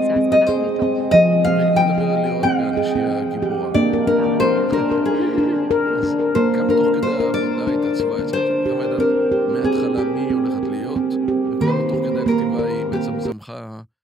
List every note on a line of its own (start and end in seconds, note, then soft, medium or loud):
0.00 1.10 G#3 medium
0.00 0.31 D#5 medium
0.16 0.49 C4 medium
0.32 0.46 D#5 medium
0.46 0.81 G#4 medium
0.46 0.98 C5 medium
0.82 1.14 C4 medium
1.11 3.71 F3 medium
1.11 1.47 G#4 medium
1.11 1.44 D#5 loud
1.44 1.79 C4 medium
1.44 1.76 F5 loud
1.76 2.43 G5 medium
1.98 2.30 G#4 medium
2.43 2.77 C4 medium
2.43 3.38 F5 medium
2.77 2.95 G#4 medium
2.96 3.28 C4 medium
3.42 3.75 G4 medium
3.74 6.33 A#3 medium
3.74 3.94 D4 medium
3.74 4.09 D5 medium
3.93 4.08 A#4 medium
4.07 4.40 D4 medium
4.07 4.41 A#4 medium
4.40 4.73 A#4 medium
4.40 4.74 C5 medium
4.72 4.91 D4 medium
4.72 5.05 A#4 medium
4.91 5.24 A#4 medium
5.05 6.00 G#4 medium
5.38 5.71 D4 medium
5.71 6.04 A#4 medium
6.03 6.36 D4 medium
6.35 8.94 A#3 medium
6.35 6.69 A#4 medium
6.35 6.70 C5 loud
6.69 7.02 D4 medium
6.69 7.00 A#4 medium
7.03 7.33 C5 medium
7.20 7.53 A#4 medium
7.34 8.61 D5 medium
7.67 8.00 D4 medium
8.00 8.18 A#4 medium
8.19 8.52 D4 medium
8.33 8.95 C5 loud
8.66 8.99 G4 medium
8.98 9.31 C4 medium
8.98 9.64 A#4 medium
9.32 9.64 G4 medium
9.64 9.97 C4 medium
9.64 9.97 G#4 medium
9.98 10.30 G4 medium
9.98 11.25 G4 medium
10.30 10.63 C4 medium
10.63 10.96 G4 medium
10.96 11.29 C4 medium
11.28 11.61 G4 medium
11.61 13.32 D#3 medium
11.61 11.94 A#3 medium
11.61 12.27 C5 medium
11.93 12.27 G4 medium
12.26 12.59 A#3 medium
12.26 12.95 A#4 medium
12.59 12.92 A#4 medium
12.92 13.25 A#3 medium
12.92 13.32 G4 medium
13.25 13.32 G4 medium